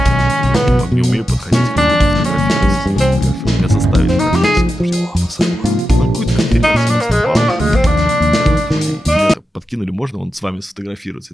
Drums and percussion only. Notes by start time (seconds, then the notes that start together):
0.06 kick, closed hi-hat
0.19 snare, closed hi-hat
0.30 closed hi-hat
0.43 closed hi-hat
0.55 snare, closed hi-hat
0.68 kick, closed hi-hat
0.79 closed hi-hat
1.04 closed hi-hat
1.28 closed hi-hat
1.41 closed hi-hat
1.53 snare, closed hi-hat
1.77 closed hi-hat
1.89 closed hi-hat
2.00 kick, closed hi-hat
2.14 snare
2.24 closed hi-hat
2.38 closed hi-hat
2.50 snare, closed hi-hat
2.62 kick, closed hi-hat
2.74 closed hi-hat
2.87 closed hi-hat
2.98 closed hi-hat
3.12 closed hi-hat
3.22 closed hi-hat
3.47 snare
3.60 high tom
3.71 mid tom
3.84 floor tom
3.95 kick, closed hi-hat
4.08 snare, closed hi-hat
4.19 closed hi-hat
4.33 snare, closed hi-hat
4.44 snare, closed hi-hat
4.57 kick, closed hi-hat
4.69 closed hi-hat
4.92 closed hi-hat
5.17 closed hi-hat
5.30 closed hi-hat
5.41 snare, closed hi-hat
5.66 closed hi-hat
5.79 closed hi-hat
5.90 kick, closed hi-hat
6.15 closed hi-hat
6.28 snare, closed hi-hat
6.39 snare, closed hi-hat
6.52 kick, closed hi-hat
6.63 closed hi-hat
6.76 snare, closed hi-hat
6.87 closed hi-hat
7.00 closed hi-hat
7.12 closed hi-hat
7.35 snare, closed hi-hat
7.48 snare
7.60 open hi-hat
7.73 kick, closed hi-hat
7.84 kick, closed hi-hat
7.97 snare, closed hi-hat
8.09 closed hi-hat
8.22 closed hi-hat
8.33 snare, closed hi-hat
8.46 kick, closed hi-hat
8.57 closed hi-hat
8.71 snare
8.81 closed hi-hat
9.05 closed hi-hat
9.19 closed hi-hat
9.30 snare, closed hi-hat